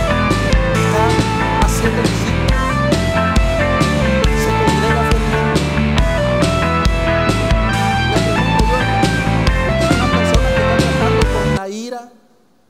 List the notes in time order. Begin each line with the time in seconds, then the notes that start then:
Already playing: B2 E3 B3 E4
0.07 E1 E3 G#3 B3 D5
0.29 G#1 E3 G#3 B3, snare, open hi-hat
0.50 A1 A2 C5, kick
0.54 E3 G3
0.73 A1 A2 E3 G3 A4, open hi-hat
0.96 E1 A2 E3
1.08 snare
1.18 A1 A2 E3, snare, open hi-hat
1.39 A1 A2 E3 G3 C4
1.61 A1 A2 E3 E4, kick, open hi-hat
1.83 A1 A2 E3 G3
2.04 A1 C4, snare, open hi-hat
2.08 E3
2.26 E1 A2 E3 G3
2.48 F1 F2 F3 A3 C4 C5, kick, open hi-hat
2.69 C2 C3 F3 A3 D5
2.92 F1 F3 A3 E5, snare, open hi-hat
3.14 F2 F3 A3 C4
3.36 F1 F3 F4 E5, kick, open hi-hat
3.58 F1 F3 A3 C4 D5
3.81 D2 A3 C4, snare, open hi-hat
4.01 C2 C5
4.05 F3 A3
4.22 D2 D3 A4, kick, open hi-hat
4.26 A3 D4
4.46 A1 D3 A3
4.66 D2 D3 A3, snare, open hi-hat
4.87 D2 D3 A3 D4
5.11 D2 D3 A3 F4, kick, open hi-hat
5.32 D2 D3 A3 D4
5.54 D2 A3 D4, snare, open hi-hat
5.75 D2 D3 A3
5.97 E1 E2 E3 G#3 B3 E5, kick, open hi-hat
6.17 B1 E3 G#3 D5
6.22 B2
6.40 E1 E3 G#3 E5, snare, open hi-hat
6.62 E2 E3 G#3 B3
6.82 E1 E3 G#3 E5, kick, open hi-hat
6.87 E4
7.06 E1 E3 G#3 B3
7.28 G#1 E3 G#3 B3, snare, open hi-hat
7.50 A1 A2 E3 G3, kick
7.69 A1 A2 E3 G5, open hi-hat
7.73 G3
7.91 E1 A2 G5
7.95 E3
8.15 A1 A2 E3 E5, snare, open hi-hat
8.36 A1 A2 E3 G3 C4 A5
8.58 A1 E4 A5, kick, open hi-hat
8.80 A1 A2 E3 G3 G5
9.03 A1 E3 C4, snare, open hi-hat
9.25 A1 A2 E3 G3
9.46 F1 F2 F3 A3 C4 C5, kick, open hi-hat
9.68 C2 C3 F3 A3 E5
9.80 snare
9.89 F1 F3 A3 F5, snare, open hi-hat
10.01 D5
10.12 F2 F3 A3 C4
10.34 F1 F3 F4 C5, kick, open hi-hat
10.47 C5
10.56 F1 F3 A3 C4
10.77 D2 F3 A3 C4 C5, snare, open hi-hat
11.00 A1 F3 A3 A4
11.21 G1 G2 D3 G3 B4, kick, open hi-hat
11.44 D2 G2 D3